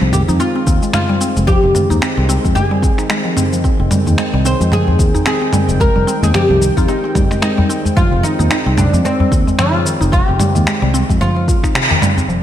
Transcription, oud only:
0.13 G4
0.40 F4
0.94 F4
1.47 G4
2.55 G#4
4.46 C5
4.73 G#4
5.27 G#4
5.81 A#4
6.23 G#4
6.35 G4
6.77 F4
6.88 D#4
7.42 D#4
7.97 F4
8.23 D#4
8.51 D#4
8.77 D4
9.05 C4
9.59 F4
10.13 G4
11.21 F4

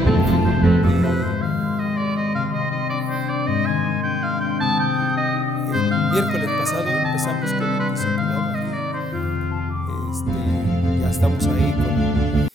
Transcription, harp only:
Already playing: F3 C4 A4
0.02 F5
1.21 G#2
1.41 D#3
1.59 G#4
1.78 G4
1.97 G#4
2.16 C4
2.35 C3
2.53 G3
2.72 D#4
2.92 D4
3.11 D#4
3.29 C4
3.47 G#2
3.67 D#3
3.86 D#4
4.05 D4
4.24 D#4
4.43 C4
4.62 C3
4.80 G3
4.99 D#4
5.17 D4
5.36 D#4
5.55 C4
5.74 G#2
5.93 D#3
6.12 D#4
6.30 D5
6.49 D#4
6.68 C4
6.86 C3
7.06 G3
7.24 D#4
7.44 D4
7.62 D#4
7.80 C4
8.00 G#2
8.18 D#3
8.37 D#4
8.55 D5
8.75 D#4
8.94 C4
9.12 F2
9.31 C3
9.51 F4
9.70 E4
9.89 F4
10.08 C4
10.26 F2
10.46 C4
10.64 A4
10.84 C5
11.02 F5
11.21 C5
11.40 D3
11.59 D4
11.78 A4
11.96 D5
12.16 F5
12.34 D5

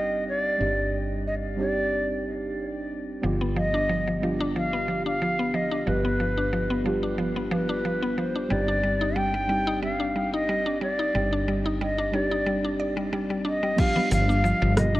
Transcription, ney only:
Already playing: D#5
0.28 D5
1.27 D#5
1.59 D5
3.56 D#5
4.56 F5
5.07 F5
5.54 D#5
5.87 B4
7.52 B4
8.18 C5
8.51 D5
9.17 G5
9.84 F5
10.34 D#5
10.82 D5
11.81 D#5
12.14 D5
13.47 D#5
13.79 F5
14.13 F5
14.77 D#5

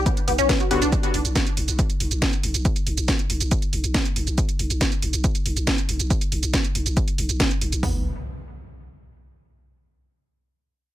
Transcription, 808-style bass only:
0.28 B1
0.39 B1
0.71 B1
0.82 B1
1.14 B1
1.25 B1
1.57 B1
1.68 B1
2.00 B1
2.11 B1
2.44 B1
2.54 B1
2.87 B1
2.98 B1
3.30 B1
3.41 B1
3.73 B1
3.84 B1
4.16 B1
4.27 B1
4.59 B1
4.70 B1
5.02 B1
5.13 B1
5.46 B1
5.57 B1
5.89 B1
6.00 B1
6.32 B1
6.43 B1
6.75 B1
6.86 B1
7.18 B1
7.29 B1
7.61 B1
7.72 B1

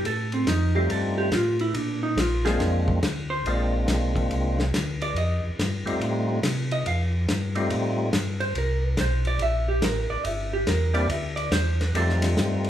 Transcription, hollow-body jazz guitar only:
0.06 A4
0.34 C4
0.48 D#4
0.75 G4
0.91 A4
1.18 G4
1.34 F4
1.61 E4
1.76 D4
2.03 D#4
2.19 F4
2.45 G#4
3.30 C5
3.48 D5
5.02 D5
5.18 D#5
6.72 D#5
6.87 F5
8.40 C5
8.58 A#4
8.85 B4
9.01 C5
9.27 D5
9.42 E5
9.68 G4
9.85 A#4
10.10 D5
10.26 E5
10.53 G4
10.68 A#4
10.94 D5
11.11 E5
11.36 D5
11.52 C5
11.80 B4
11.96 A4

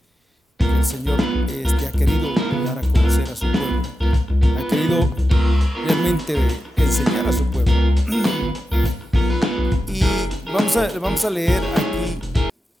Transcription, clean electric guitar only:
0.60 B3 F4 A#4
0.90 muted clean electric guitar stroke
1.07 B3 F4 A#4
1.20 B3 F4 B4
1.49 muted clean electric guitar stroke
1.65 B3 F4 A#4
1.77 muted clean electric guitar stroke
1.94 muted clean electric guitar stroke
2.06 B3 F4 A#4
2.24 B3 F4 B4
2.37 A#3 E4 A#4
2.49 B3 F4 B4
2.66 muted clean electric guitar stroke
2.83 muted clean electric guitar stroke
2.95 B3 F4 A#4
3.26 muted clean electric guitar stroke
3.41 B3 F4 A#4
3.53 B3 F4 B4
3.84 muted clean electric guitar stroke
4.01 B3 F4 A#4
4.13 muted clean electric guitar stroke
4.28 muted clean electric guitar stroke
4.41 B3 F4 A#4
4.58 B3 F4 B4
4.71 B3 F4 B4
5.01 muted clean electric guitar stroke
5.17 muted clean electric guitar stroke
5.30 B3 F4 A#4
5.59 muted clean electric guitar stroke
5.75 B3 F4 A#4
5.89 B3 F4 B4
6.19 muted clean electric guitar stroke
6.35 B3 F4 A#4
6.49 muted clean electric guitar stroke
6.65 muted clean electric guitar stroke
6.77 B3 F4 A#4
6.94 B3 F4 B4
7.07 B3 F4 B4
7.36 muted clean electric guitar stroke
7.53 muted clean electric guitar stroke
7.67 B3 F4 A#4
7.96 muted clean electric guitar stroke
8.12 B3 F4 A#4
8.25 B3 F4 B4
8.55 muted clean electric guitar stroke
8.72 B3 F4 A#4
8.85 muted clean electric guitar stroke
9.01 muted clean electric guitar stroke
9.13 B3 F4 A#4
9.30 B3 F4 B4
9.42 B3 F4 B4
9.72 muted clean electric guitar stroke
9.88 muted clean electric guitar stroke
10.01 E4 G#4 A#4
10.30 muted clean electric guitar stroke
10.47 E4 G#4 A#4
10.59 E4 G#4 C#5
10.89 muted clean electric guitar stroke
11.04 E4 G#4 A#4
11.16 muted clean electric guitar stroke
11.33 muted clean electric guitar stroke
11.46 E4 G#4 A#4
11.63 E4 G#4 C#5
11.76 E4 G#4 C#5
12.06 muted clean electric guitar stroke
12.21 muted clean electric guitar stroke
12.35 E4 G#4 A#4

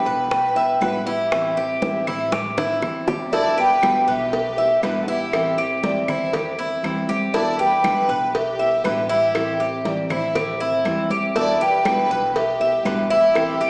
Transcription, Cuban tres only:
0.06 B4
0.56 E5
0.81 B4
1.07 E4
1.57 G4
2.07 E4
2.33 G4
2.58 E4
3.08 G4
3.33 E4
3.58 G4
4.08 B4
4.58 E5
4.83 B4
5.08 E4
5.58 G4
6.08 E4
6.34 G4
6.59 E4
7.09 G4
7.34 E4
7.59 G4
8.09 B4
8.59 E5
8.84 B4
9.09 E4
9.60 G4
10.10 E4
10.35 G4
10.60 E4
11.11 G4
11.36 E4
11.61 G4
12.11 B4
12.61 E5
12.85 B4
13.10 E4
13.61 G4

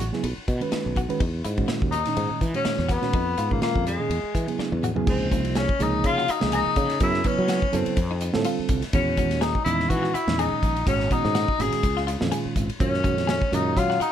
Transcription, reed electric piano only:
0.12 C#3 F#3 B3 E4 G#4
0.60 D#3 G#3 C#4 F#4 B4
1.08 D#3 G#3 C#4 F#4 B4
1.57 A#2 D#3 G#3 C#4 F#4
2.06 A#2 D#3 G#3 C#4 D#4
2.53 A#2 D#3 G#3 C#4 F#4
3.01 A#2 D#3 G#3 C#4 F#4
3.50 A#2 D#3 G#3 C#4 F4
3.98 A#2 D#3 G#3 C#4 G#4
4.47 C#3 F#3 B3 E4 G#4
4.95 C#3 F#3 B3 E4 G#4
5.06 C3 F3 A#3 D#4 G#4
5.31 C3 F3 A#3 D#4 F4
5.79 C3 F3 A#3 D#4 G#4
6.40 C3 F3 A#3 D#4 G#4
7.00 C#3 F#3 B3 E4 G#4
7.24 C#3 F#3 B3 E4 B4
7.71 C#3 F#3 B3 E4 A4
8.32 D3 G3 C4 F4 A4
8.94 A#2 D#3 G#3 C#4 F#4
9.18 A#2 D#3 G#3 C#4 F#4
9.65 A#2 D#3 G#3 C#4 D#4
10.27 A#2 D#3 G#3 C#4 D#4
10.86 A#2 D#3 G#3 C#4 F#4
11.10 A#2 D#3 G#3 C#4 F#4
11.58 A#2 D#3 G#3 C#4 F#4
12.20 A#2 D#3 G#3 C#4 F4
12.79 A#2 D#3 G#3 C#4 F4
13.04 A#2 D#3 G#3 C#4 F#4
13.52 A#2 D#3 G#3 C#4 F4

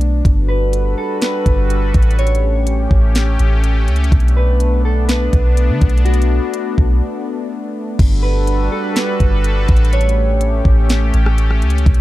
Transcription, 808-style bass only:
Already playing: B1
0.25 G1
1.46 G1
1.95 A1
2.91 A1
3.39 A1
3.88 C#2
4.12 B1
5.33 B1
5.69 D3
5.82 B1
6.78 B1
7.99 G1
9.20 G1
9.69 A1
10.65 A1
11.14 A1
11.62 C#2
11.86 B1

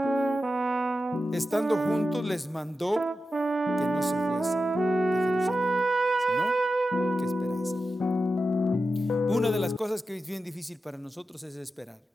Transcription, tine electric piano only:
0.04 B3 E4 A4 C#5
1.12 E3 A3 D4 F#4
1.85 E3 A3 D4 F#4
3.66 F#3 B3 E4 G#4
4.75 F#3 B3 E4 G#4
6.91 F#3 B3 E4 F4
7.00 F#4
8.00 F#3 B3 E4 F#4 F#5
8.37 E5
8.72 B2 G#3 D4
9.10 B4
9.32 A4
9.46 G#4

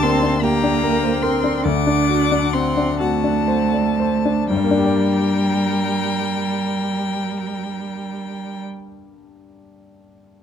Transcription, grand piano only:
Already playing: D2 D4 G4
0.03 A#3
0.23 D4
0.44 G4
0.64 D4
0.84 A#4
1.04 C5
1.23 A#4
1.44 D4
1.65 D2
1.87 D4
2.09 F#4
2.32 D4
2.54 C4
2.77 D4
3.00 F#4
3.24 D4
3.48 C5
3.73 D5
4.00 C5
4.25 D4
4.50 G2
4.57 G3
4.64 A#3
4.71 D4
4.78 G4
4.85 D5

